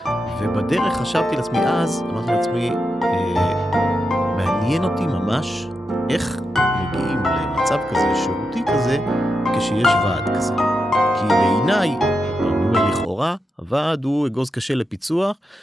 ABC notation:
X:1
M:9/8
L:1/8
Q:3/8=55
K:Gphr
V:1 name="Grand piano"
[d=ad']2 [cgc'] [=Aea] [Gdg]2 [Fcf]2 [Bfb] | [=Ae=a] [Bfb] [cgc'] [dad']4 z2 | [_gc'_g']2 [=eb=e'] [c=gc'] [B_gb]2 [A_ea]2 [c=gc'] | [fc'f']2 [ebe'] [c_gc'] [Bfb]2 [Aea]2 [_fc'_f'] |]
V:2 name="Grand piano"
B,,, [F,B,C=A]3 [F,B,CA]3 [F,B,CA]2 | G,,, [F,B,C=A]3 [F,B,CA]3 [F,B,CA]2 | C,, [=E,G,CD]3 [E,G,CD]2 B,,, [F,B,CD]2 | A,,, [_G,B,CE]3 [G,B,CE]2 _G,,, [G,B,_D_F]2 |]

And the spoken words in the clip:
ובדרך חשבתי לעצמי אז אמרתי לעצמי אה, מעניין אותי ממש איך מגיעים למצב כזה שירותי כזה כשיש ועד כזה. כי בעיניי עוד פעם אני אומר לכאורה הוועד הוא אגוז קשה לפיצוח